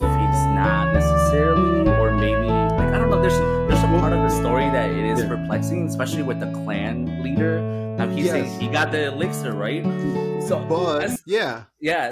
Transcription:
0.00 0.92 C#2 medium
0.00 0.62 C#3 medium
0.00 0.65 A4 medium
0.33 0.94 C#4 medium
0.64 1.56 E3 medium
0.64 0.95 C#5 loud
0.94 1.83 D2 medium
0.94 1.82 D3 medium
0.94 1.81 D5 loud
1.26 2.18 E4 medium
1.56 1.82 F#3 medium
1.85 2.75 A1 medium
1.85 2.77 A2 medium
1.85 2.48 C#5 loud
2.18 3.11 E4 medium
2.48 3.41 E3 medium
2.48 2.79 A4 medium
2.78 3.67 E1 medium
2.78 3.69 E2 medium
2.78 3.72 B4 loud
3.11 3.72 E4 medium
3.41 3.71 E3 medium
3.67 5.49 A1 medium
3.67 4.92 A2 medium
3.67 4.31 E3 medium
3.67 5.17 A4 medium
3.72 4.60 C#4 medium
3.72 4.01 E4 medium
4.02 5.21 E4 medium
4.32 6.11 E3 medium
4.61 5.49 C#4 medium
4.91 5.52 E2 medium
5.22 5.49 E4 medium
5.52 6.75 A2 medium
5.52 6.42 C#4 medium
6.12 7.36 E3 medium
6.12 6.43 E4 medium
6.43 6.73 C#4 soft
6.73 7.36 E2 soft
6.73 7.32 C#4 soft
7.07 7.33 E4 soft
7.36 8.59 A2 medium
7.36 8.60 A3 medium
7.98 9.17 F#3 medium
7.98 8.90 C#4 medium
8.30 9.18 F#4 soft
8.60 9.22 A2 soft
8.60 9.22 A3 soft
8.91 9.22 C#4 soft
9.22 11.03 D3 medium
9.22 10.45 A3 medium
9.84 11.03 F#3 medium
9.84 10.76 F#4 soft
10.15 11.03 A4 medium
10.47 11.04 A2 soft
10.47 11.07 A3 soft
10.77 11.03 F#4 medium
11.07 11.16 E2 medium
11.07 11.16 B3 medium

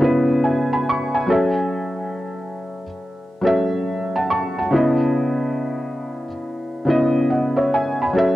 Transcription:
0.00 1.16 C#3 medium
0.00 1.17 B3 medium
0.00 1.18 E4 medium
0.00 1.19 B4 medium
0.44 0.71 E5 soft
0.44 0.71 G#5 medium
0.73 0.87 G#5 medium
0.73 0.87 B5 medium
0.89 1.15 C#6 medium
1.15 1.31 E5 soft
1.15 1.56 G#5 medium
1.27 2.81 F#3 medium
1.27 2.82 C#4 medium
1.27 2.83 A4 medium
1.32 2.84 E5 medium
3.41 4.59 F#3 medium
3.41 4.60 C#4 medium
3.41 4.60 A4 medium
3.46 4.61 E5 medium
4.16 4.30 F#5 medium
4.16 4.29 A5 medium
4.30 4.57 A5 medium
4.30 4.57 C#6 medium
4.58 4.99 F#5 medium
4.58 4.99 A5 medium
4.71 6.25 C#3 medium
4.71 6.26 B3 medium
4.71 6.26 E4 medium
4.76 6.27 D#5 medium
6.85 8.02 C#3 medium
6.85 8.03 B3 medium
6.85 8.04 E4 medium
6.90 7.29 D#5 medium
7.30 7.57 D#5 medium
7.30 7.57 F#5 medium
7.56 7.71 C#5 medium
7.56 7.71 E5 medium
7.74 8.00 E5 medium
7.74 8.00 G#5 medium
8.02 8.36 G#5 medium
8.02 8.36 B5 medium
8.13 8.36 F#3 medium
8.13 8.36 C#4 medium
8.13 8.36 A4 medium
8.18 8.36 E5 medium

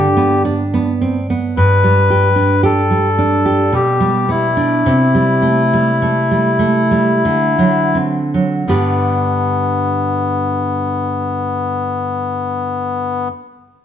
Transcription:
0.00 1.55 G2 soft
0.00 0.35 D4 soft
0.00 0.43 G4 medium
0.17 0.63 B3 soft
0.45 0.91 D4 soft
0.74 1.19 B3 soft
1.01 1.30 C4 soft
1.30 1.58 B3 soft
1.57 3.71 G2 soft
1.57 2.62 B4 medium
1.84 2.28 G3 soft
2.10 2.55 G4 soft
2.36 2.81 D4 soft
2.63 3.08 G4 soft
2.63 3.74 A4 medium
2.91 3.35 G3 soft
3.18 3.63 D4 soft
3.46 3.74 G4 soft
3.72 4.83 B2 soft
3.72 4.31 G4 medium
4.00 4.47 G3 soft
4.29 4.75 B3 soft
4.29 7.98 E4 medium
4.57 4.86 D4 soft
4.86 7.23 C3 soft
5.15 5.61 G3 soft
5.42 5.90 A3 soft
5.74 6.20 G3 soft
6.02 6.50 A3 soft
6.31 6.81 G3 soft
6.59 7.12 A3 soft
6.91 7.26 G3 soft
7.25 8.63 D3 soft
7.59 8.18 F#3 soft
7.95 8.53 C4 soft
8.34 8.68 F#3 soft
8.68 13.28 G2 soft
8.68 13.29 D3 soft
8.68 13.28 B3 soft
8.68 13.29 B3 soft
8.68 13.30 D4 soft
8.68 13.30 G4 soft
8.68 13.30 B4 soft

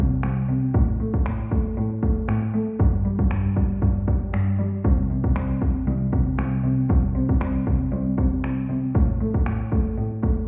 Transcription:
0.00 0.14 C3 loud
0.23 0.40 C2 medium
0.23 finger snap loud
0.49 0.66 C3 medium
0.74 0.91 A2 loud
0.74 kick loud
1.00 1.17 A3 medium
1.14 kick medium
1.26 1.42 A2 medium
1.26 finger snap loud
1.51 1.68 A3 loud
1.51 kick medium
1.77 1.94 A2 medium
2.03 2.19 A3 medium
2.03 kick medium
2.28 2.45 A2 loud
2.28 finger snap loud
2.54 2.71 A3 medium
2.80 2.96 G2 medium
2.80 kick loud
3.05 3.22 G3 loud
3.19 kick medium
3.31 3.48 G2 medium
3.31 finger snap loud
3.57 3.73 G3 loud
3.57 kick medium
3.82 3.99 G2 loud
3.82 kick medium
4.08 4.25 G3 loud
4.08 kick medium
4.34 4.59 G2 medium
4.34 finger snap loud
4.59 4.76 G3 medium
4.85 5.01 C2 loud
4.85 kick loud
5.10 5.27 C3 medium
5.24 kick medium
5.36 5.53 C2 loud
5.36 finger snap loud
5.62 5.78 C3 medium
5.62 kick medium
5.87 6.04 C2 loud
6.13 6.30 C3 medium
6.13 kick medium
6.39 6.55 C2 medium
6.39 finger snap loud
6.64 6.81 C3 loud
6.90 7.06 C2 loud
6.90 kick loud
7.15 7.32 C3 loud
7.29 kick medium
7.41 7.58 C2 medium
7.41 finger snap loud
7.67 7.84 C3 loud
7.67 kick medium
7.92 8.09 C2 loud
8.18 8.35 C3 loud
8.18 kick medium
8.44 8.61 C2 medium
8.44 finger snap loud
8.69 8.86 C3 loud
8.95 9.12 A2 loud
8.95 kick loud
9.21 9.37 A3 medium
9.34 kick medium
9.46 9.63 A2 medium
9.46 finger snap loud
9.72 9.89 A3 loud
9.72 kick medium
9.98 10.14 A2 medium
10.23 10.40 A3 medium
10.23 kick medium

